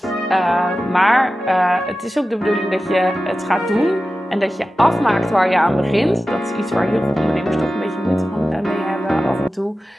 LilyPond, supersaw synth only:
\new Staff \with { instrumentName = "Supersaw synth" } { \time 4/4 \key bes \phrygian \tempo 4 = 101 ees''8 r16 des''16 des''16 r8 ees''16 r16 des''16 r16 des''8 r8. | ees''8 r16 des''16 des''16 r8 bes'8. r4. | r1 | r1 | }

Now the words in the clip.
Eh, maar eh, het is ook de bedoeling dat je het gaat doen en dat je afmaakt waar je aan begint. Dat is iets waar heel veel ondernemers toch een beetje moeite van, eh, mee hebben af en toe.